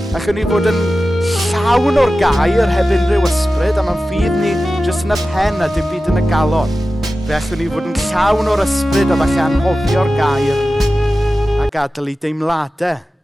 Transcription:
Already playing: A#3 C4 E4 G4
0.11 E2
0.42 F2 F3 A#3 D#4 G#4, brush sweep
0.50 A#4
1.36 G4, brush sweep, snare, hi-hat pedal
1.44 G#4
2.02 C4 F4 A#4
2.30 C2, brush sweep, snare
2.36 F4
3.25 brush sweep, snare, hi-hat pedal
3.30 D#4
3.89 C#2
4.15 D#2 D#3
4.19 G#3 F4, brush sweep
4.23 C#4 F4
4.65 F#4
4.79 F4
4.89 D#4
4.96 F4
5.15 D#4, brush sweep, snare, hi-hat pedal
5.44 F2
5.76 D#2
6.08 G#1 F#3 A3 C4, brush sweep
6.12 D#4
7.03 brush sweep, snare, hi-hat pedal
7.68 C4, muted upright bass stroke
7.96 C#2 D#4, brush sweep, snare
8.64 C#4
8.91 C#3 G#3 C#4, brush sweep, snare, hi-hat pedal
8.96 F4
9.23 D#2
9.54 D2
9.60 F4
9.84 G#1 C4 D#4, brush sweep, snare
9.89 G#4 G5
10.80 G#1, brush sweep, snare, hi-hat pedal
11.47 G#4

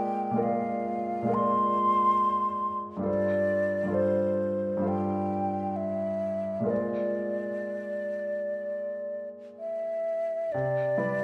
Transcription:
Already playing: A#2 G#3 F4 A#4 D5 G5
0.31 A#2 G#3
0.36 F4 A#4
0.40 D5 F5
1.22 A#2 G#3
1.27 F4 A#4
1.32 D5 C6
2.97 G2 G3
3.01 F4 A4
3.06 C5 D5
3.83 G2 G3 F4
3.90 A4 C5
3.94 C5
4.77 G2 G3
4.82 F4 A4
4.86 C5 G5
5.76 E5
6.59 A#2 G#3
6.64 F4 A#4
6.69 C5 D5
9.59 E5
10.52 C3 D5
10.97 G3 E4 B4 D5

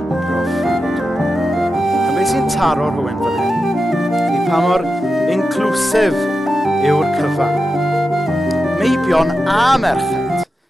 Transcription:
0.10 F2 C4 C5
0.28 A3 C4 F4
0.46 A3 C4 D4 F4 D5
0.63 C2 F4 F5
0.81 A3 C4 D4 F4 D5
1.00 A3 C4 F4 C5
1.16 F2 D4 D5
1.36 A3 C4 F4 D#5
1.53 A3 C4 F4 F5
1.71 G2 G4 G5
1.93 A#3 D4 G4
2.10 A#3 D4 G4
2.28 D2
2.46 A#3 D4 G4
2.64 A#3 D4 G4
2.83 G2
3.01 A#3 D4 G4
3.19 A#3 D4 G4 A#4 A#5
3.37 A#2 G4 G5
3.50 A5
3.56 F3
3.62 G4 G5
3.73 D4 F4 F5
3.92 F3 D4 D5
4.10 A#4 F5
4.28 D4 G4 G5
4.46 F3 F4 F5
4.65 A#4
4.82 D4 F4 F5
5.01 C3 D#4 D#5
5.19 G3
5.38 D4 D#4 D5
5.55 G3 C4 C5
5.73 G4
5.91 D#4 D#5
6.10 G3 D4 D5
6.28 G4
6.47 D#4 A5
6.64 G2 G4 G5
6.82 D3
7.00 G3 F4 F5
7.18 D3 D4 D5
7.37 F4 A#4 F5
7.55 G3 G5
7.73 D3 F4 F5
7.92 A#4
8.10 G3 F4 F5
8.27 F2 D#4 D#5
8.46 C3
8.64 F3 D5
8.82 C3 C4 C5
9.01 A4
9.19 F3 D#4 D#5
9.36 C3 D4 D5
9.55 A4
9.73 F3
9.91 C2 G4 G5
10.10 C3
10.27 F3 F4 F5

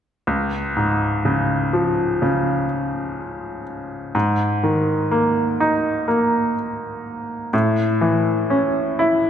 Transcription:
0.27 C#2
0.77 G#2
1.25 C#3
1.73 F3
2.22 C#3
4.15 G#2
4.63 D#3
5.11 A#3
5.60 D#4
6.08 A#3
7.53 A2
8.01 E3
8.50 C#4
8.99 E4

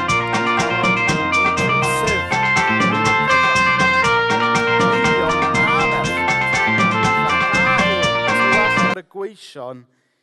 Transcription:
Already playing: F3 F5
0.00 F4
0.08 A#1 A#2 D5 A#5, kick, closed hi-hat, muted conga, maracas
0.21 A#4
0.33 A#2 C4 A#4, cross-stick, closed hi-hat, low agogo, maracas
0.46 D4 D5, closed hi-hat
0.57 F3 A#3 A#4, kick, cross-stick, closed hi-hat, low agogo, maracas
0.70 A#1 C5
0.83 D5, muted nylon-string guitar stroke, closed hi-hat, high conga, maracas
0.97 C5, closed hi-hat
1.07 D#2 D#3 A#3 D#4 C5 D#5, kick, cross-stick, closed hi-hat, muted conga, high conga, low agogo, maracas
1.21 F2
1.32 D#4 D5, closed hi-hat, muted conga, maracas
1.45 cross-stick, closed hi-hat, low agogo
1.57 A#3 D#4 C5, kick, closed hi-hat, high conga, low conga, maracas
1.69 C2 D5
1.82 F4 C5, kick, closed hi-hat, muted conga, low agogo, maracas
1.96 closed hi-hat
2.06 F2 C5 A5, kick, closed hi-hat, muted conga, maracas
2.31 C2 C4 A4, cross-stick, closed hi-hat, low agogo, maracas
2.43 C5, closed hi-hat
2.56 F3 A3 G4 A4, kick, cross-stick, closed hi-hat, low agogo, maracas
2.67 A2 C5
2.80 C4 D5, closed hi-hat, high conga, maracas
2.91 A4 C5, closed hi-hat
3.04 C3 C5, kick, cross-stick, closed hi-hat, muted conga, low agogo, maracas
3.19 D2
3.27 F2 C5 D5, closed hi-hat, muted conga, maracas
3.43 cross-stick, closed hi-hat, low agogo
3.55 F2 F3 A4 C5, kick, closed hi-hat, high conga, maracas
3.66 C2 D5
3.78 F2 C5, kick, cross-stick, closed hi-hat, muted conga, high conga, low agogo, maracas
3.82 A3
3.93 closed hi-hat
4.02 A#1 A#2 A#4 D5 F5 A#5, kick, closed hi-hat, muted conga, maracas
4.17 A#4
4.29 A#2 D4 A#4, cross-stick, closed hi-hat, low agogo, maracas
4.40 A#4 D5, closed hi-hat
4.55 F3 A#3 A#4, kick, cross-stick, closed hi-hat, low agogo, maracas
4.67 A#1 C5
4.79 F4 D5, closed hi-hat, high conga, maracas
4.92 C5, closed hi-hat
5.04 D#2 D#3 C5 D#5, kick, cross-stick, closed hi-hat, muted conga, high conga, low agogo, maracas
5.17 F2
5.29 F4 D5, closed hi-hat, muted conga, maracas
5.42 cross-stick, closed hi-hat, low agogo
5.54 A#3 D#4 C5, kick, closed hi-hat, high conga, low conga, maracas
5.67 C2 D5
5.79 F4 C5, kick, closed hi-hat, muted conga, low agogo, maracas
5.91 closed hi-hat
6.04 F2 C5 A5, kick, closed hi-hat, muted conga, maracas
6.17 A4
6.28 C2 A4, cross-stick, closed hi-hat, low agogo, maracas
6.41 C5, closed hi-hat
6.53 F3 A3 A4, kick, cross-stick, closed hi-hat, low agogo, maracas
6.57 G4
6.67 A2 C5
6.78 C4 D5, closed hi-hat, high conga, maracas
6.91 A4 C5, closed hi-hat
7.03 C3 C5, kick, cross-stick, closed hi-hat, muted conga, low agogo, maracas
7.16 D2
7.28 F2 C4 C5 D5, closed hi-hat, muted conga, maracas
7.40 cross-stick, closed hi-hat, low agogo
7.53 F2 F3 A4 C5, kick, closed hi-hat, high conga, maracas
7.66 C2 D5
7.78 F2 A3 C5 D5, kick, cross-stick, closed hi-hat, muted conga, high conga, low agogo, maracas
7.91 closed hi-hat
8.02 A#1 A#2 D5 A#5, kick, closed hi-hat, muted conga, maracas
8.15 A#4
8.27 A#2 D4 A#4 C5, cross-stick, closed hi-hat, low agogo, maracas
8.39 D5, closed hi-hat
8.52 F3 A#3 A#4, kick, cross-stick, closed hi-hat, low agogo, maracas
8.65 A#1 C5
8.77 F4 D5, closed hi-hat, high conga, maracas
8.89 C5, closed hi-hat

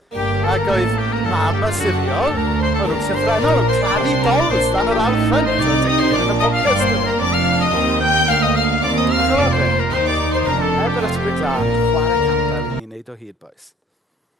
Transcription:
0.11 A#3 D4 G4
0.16 G1 G2 A#3 G4 G5
0.43 A4 A5
0.56 A#4 A#5
0.69 A1 A2 A4 A5
0.98 G4 G5
1.11 A#4 A#5
1.24 G1 G2 A4 A5
1.52 G4 G5
1.65 F4 F5
1.74 C4 D4 A4
1.78 F#1 F#2 D4 F#4 F#5
2.05 G4 G5
2.19 A4 A5
2.32 D2 A#4 A#5
2.37 A#4
2.59 C5 C6
2.73 A4 A5
2.83 A#3 D4 G4
2.87 G1 G2 D4 A#4 A#5
3.14 C5 C6
3.28 D5 D6
3.36 A#3 D4 F4
3.41 A#1 A#2 D4 A#4 A#5
3.68 C5 C6
3.82 D5 D6
3.95 C2 C3 C5 C6
4.23 A#4 A#5
4.37 D5 D6
4.50 A#1 A#2 C5 C6
4.77 A#4 A#5
4.91 G4 G5
4.99 C4 D#4 F4
5.04 A1 A2 D#4 A4 A5
5.32 A#4 A#5
5.46 C5 C6
5.59 C2 C3 D5 D6
5.87 D#5 D#6
6.00 C5 C6
6.10 A#1 A#2 A#3 D4 F4 D5 D6
6.14 D4
6.38 D#5 D#6
6.52 F5 F6
6.62 A#3 D4 G4 D6
6.67 G1 G2 A#3 D5
6.80 C5 C6
7.06 A#4 A#5
7.19 F1 F2 D4 D5 D6
7.33 F5 F6
7.60 D#5 D#6
7.70 A#3 G4 A#4
7.75 D#2 C4
8.00 A#3 G5 G6
8.26 D2 F4 A#4 F5 F6
8.30 A#3
8.42 D#5 D#6
8.56 F5 F6
8.82 D#2 C4 D5 D6
8.97 D#5 D#6
9.09 F5 F6
9.37 F1 F2 A#3 D5 D6
9.50 C5 C6
9.78 A#4 A#5
9.90 D#2 D#4 G4 C5 C6
9.94 C5
10.05 D5 D6
10.32 C5 C6
10.42 A#3 D4 F4 A#5
10.47 F1 F2 D4 A#4
10.60 A4 A5
10.88 G4 G5
10.97 A3 D#4 F4
11.02 F1 F2 C4 F4 F5
11.15 G4 G5
11.44 A4 A5
11.53 A#3 D4 F4
11.57 A#1 A#2 A#3 A#4 A#5
12.14 D2 D3
12.70 C2 C3

